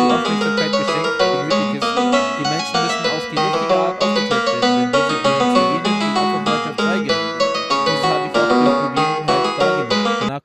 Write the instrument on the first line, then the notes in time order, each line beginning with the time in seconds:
harpsichord
Already playing: F#4
0.10 A#3
0.25 G#3 G#4
0.41 A#4
0.58 B4
0.73 C#5
0.88 E3 G#4
1.04 A#4
1.20 F#3 B4
1.51 G#3 C#5
1.82 A#3 D#5
1.97 B3
2.13 C#4 E5
2.45 F#5
2.59 G#5
2.74 A#3 F#5
2.90 E5
3.04 B4
3.37 D#3 D#5
3.53 E3
3.70 F#3
4.01 G#3 C#5
4.16 B4
4.31 A#3 A#4
4.47 C#5
4.62 B3 B4
4.93 C#4 A#4
5.09 D#4
5.25 C#4 G#4
5.40 B3
5.55 F#3 F#4
5.85 G#3 G#4
6.01 E4
6.16 F#4
6.46 A#3 G#4
6.78 G#3 A#4
7.09 E3 B4
7.40 C#5
7.55 D#5
7.70 C#3 C#5
7.86 B4
8.03 F#4
8.35 A#2 A#4
8.50 B2
8.66 C#3
8.97 D#3 G#4
9.28 E3 F#4
9.45 G#4
9.60 F#3 A#4
9.91 G#3 B4
10.05 A#3
10.21 G#3